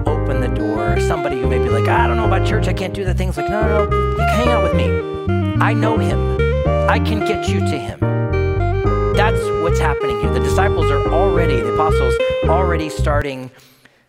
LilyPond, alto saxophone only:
\new Staff \with { instrumentName = "Alto saxophone" } { \time 4/4 \key aes \lydian \tempo 4 = 109 r8 c'8 \tuplet 3/2 { ees'8 f'8 g'8 f'8 g'8 g'8 aes'8 f'4~ } | f'8. r4 r16 f'8 bes'16 aes'16 aes'8 f''16 ees''16 | d''8 c''16 bes'16 g'8 f'16 ees'16 d'8 ees'16 f'16 g'8 bes'16 c''16 | d''8 d'16 ees'16 f'8 g'16 f'8 r8. g'8 f'16 g'16 |
aes'8 bes'8 aes'8 bes'8 aes'8 g'4 aes'8 | g'8 bes'8 aes'8 bes'8 c''8 aes'8 r4 | }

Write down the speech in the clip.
open the door. Somebody who may be like, I don't know about church, I can't do that thing. like, no, no, no, hang out with me. I know him. I can get you to him. That's what's happening here. The disciples are already, and the apostles already starting